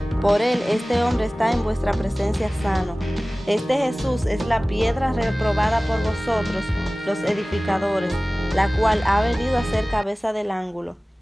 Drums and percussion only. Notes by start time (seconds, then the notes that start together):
0.11 kick, darbuka tek
0.29 snare, open hi-hat, darbuka tek
0.52 snare, open hi-hat, darbuka tek
0.70 snare, open hi-hat, darbuka tek
0.93 snare, open hi-hat, darbuka tek, darbuka dum
1.10 kick, closed hi-hat, darbuka tek
1.34 darbuka tek
1.52 closed hi-hat, darbuka tek
1.93 kick, closed hi-hat, darbuka tek
2.16 closed hi-hat, darbuka tek
2.33 snare, closed hi-hat, darbuka tek, darbuka dum
2.59 snare
2.75 closed hi-hat, darbuka tek, darbuka dum
2.99 snare, darbuka tek
3.16 snare, open hi-hat, darbuka tek
3.40 darbuka tek
3.57 closed hi-hat, darbuka tek
3.81 darbuka tek
3.98 closed hi-hat, darbuka tek
4.22 kick, darbuka tek
4.40 closed hi-hat, darbuka tek
4.63 kick, darbuka tek
4.81 kick, closed hi-hat, darbuka tek
5.21 closed hi-hat, darbuka tek
5.46 darbuka tek
5.63 snare, open hi-hat, darbuka tek, darbuka dum
6.04 closed hi-hat, darbuka tek, darbuka dum
6.27 darbuka tek
6.45 closed hi-hat, darbuka tek
6.69 kick, darbuka tek
6.86 closed hi-hat, darbuka tek
7.10 darbuka tek
7.27 snare, closed hi-hat, darbuka tek
7.51 snare, darbuka tek, darbuka dum
7.69 darbuka tek
7.92 darbuka tek
8.10 closed hi-hat, darbuka tek
8.51 closed hi-hat, darbuka tek
8.74 kick, darbuka tek
8.92 snare, closed hi-hat, darbuka tek, darbuka dum
9.17 snare
9.33 closed hi-hat, darbuka tek, darbuka dum
9.56 snare, darbuka tek
9.74 kick, closed hi-hat, darbuka tek
9.98 darbuka tek